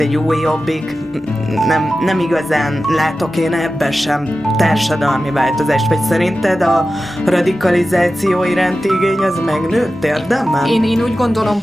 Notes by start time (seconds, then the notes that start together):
Already playing: C6
0.00 A#2 F3 A#3 D4
0.30 D6
0.45 F3 A#3 D4
0.63 F3
0.81 F3 A#3 D4
1.26 A2 G3 C#4 E4
1.57 A5
1.72 G3 C#4 E4
1.90 E3 B5
2.07 G3 C#4 E4
2.54 A2 G3 C#4 E4
2.84 C#6
2.98 G3 C#4 E4
3.17 E3
3.34 G3 C#4 E4
3.81 D3 F#3 A3 D4
4.26 F#3 A3 D4
4.44 A2 A5
4.61 F#3 A3 D4
4.90 F#3 A3 D4
5.08 D3 F#3 A3 D4 C6
5.39 A#5
5.53 F#3 A3 D4
5.72 A2 A5
5.89 F#3 A3 D4
6.34 G2 G3 A3 D4
6.65 G3 A3 D4 G5
6.99 D3
7.16 G3 A3 D4
7.43 G3 A3 D4
7.62 G2 G3 A3 D4
7.93 G3 A3 D4
8.26 D3 D6
8.43 G3 A3 D4
8.71 G3 C4 E4
8.90 C3 E6
9.19 D6
9.35 G3 C4 E4
9.53 G2 C6
9.70 G3 C4 E4
10.16 C3 G3 C4 E4
10.47 A#5
10.60 G3 C4 E4
10.80 G2
10.96 G3 C4 E4
11.43 D3 F#3 A3 D4